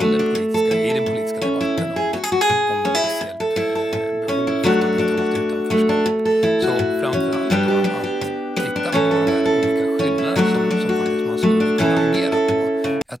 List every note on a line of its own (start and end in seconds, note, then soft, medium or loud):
0.00 0.32 F#3 medium
0.00 1.42 A3 medium
0.00 0.18 D4 medium
0.00 0.35 F#4 medium
0.19 0.34 D4 medium
0.35 0.67 A2 medium
0.54 0.89 A4 medium
0.71 1.03 E3 medium
0.71 1.60 E4 medium
0.90 1.76 A4 soft
1.06 1.39 A2 medium
1.42 1.74 E3 medium
1.42 1.76 C#4 medium
1.61 2.16 E4 medium
1.77 2.10 E3 medium
1.96 2.13 G#4 medium
2.13 2.46 B3 medium
2.13 2.23 F#4 soft
2.23 2.32 G#4 soft
2.32 2.41 F#4 soft
2.41 3.03 G#4 soft
2.50 2.82 B2 medium
2.85 3.17 B3 medium
2.85 2.95 C#4 medium
2.95 3.21 E4 soft
3.04 3.19 G#4 medium
3.21 3.53 A2 medium
3.40 3.75 A4 soft
3.56 3.88 E3 medium
3.56 4.46 E4 soft
3.75 4.66 A4 soft
3.93 4.24 A2 medium
4.28 4.60 E3 medium
4.28 4.62 C#4 soft
4.47 4.62 E4 soft
4.63 4.96 D3 medium
4.63 4.97 F#3 medium
4.63 5.70 A3 medium
4.63 4.98 D4 medium
4.63 4.80 F#4 medium
4.81 5.16 F#4 soft
4.98 5.31 F#3 medium
4.98 5.88 D4 soft
5.17 6.06 F#4 soft
5.35 5.67 A2 medium
5.70 6.02 F#3 medium
5.70 7.13 A3 medium
5.89 6.04 D4 medium
6.06 6.38 A2 medium
6.25 6.60 A4 soft
6.43 6.74 E3 medium
6.43 7.31 E4 medium
6.62 7.50 F#4 soft
6.79 7.10 A2 medium
7.13 7.45 E3 medium
7.13 7.47 C#4 soft
7.32 7.47 E4 medium
7.50 7.82 G2 medium
7.50 7.83 G3 medium
7.50 8.56 B3 medium
7.50 7.84 D4 medium
7.50 7.67 G4 medium
7.68 8.02 G4 soft
7.84 8.17 G3 medium
7.84 8.74 D4 medium
8.04 8.90 G4 soft
8.21 8.53 D3 medium
8.56 8.88 G3 medium
8.56 8.90 B3 medium
8.76 8.91 D4 medium
8.92 9.24 A2 medium
8.92 9.26 E3 medium
8.92 9.99 C#4 medium
8.92 9.27 E4 soft
8.92 9.10 A4 medium
9.11 9.44 A4 soft
9.27 9.59 E3 medium
9.27 10.17 E4 medium
9.45 10.33 A4 medium
9.63 9.95 A2 medium
9.99 10.31 E3 medium
9.99 10.33 C#4 medium
10.18 10.33 E4 medium
10.36 10.67 D3 medium
10.36 10.69 F#3 medium
10.36 11.42 A3 medium
10.36 10.70 D4 medium
10.36 10.53 F#4 medium
10.54 10.88 F#4 medium
10.71 11.03 F#3 medium
10.71 11.59 D4 medium
10.89 11.78 F#4 medium
11.06 11.38 A2 medium
11.43 11.74 F#3 medium
11.43 11.78 A3 medium
11.60 11.76 D4 medium
11.78 12.10 A2 medium
11.78 12.14 E3 medium
11.78 13.02 C#4 medium
11.78 12.14 E4 medium
11.78 11.95 A4 medium
11.97 12.31 A4 medium
12.14 12.46 E3 medium
12.14 13.02 E4 medium
12.32 13.02 A4 soft
12.48 12.81 A2 medium
12.84 13.01 C#3 medium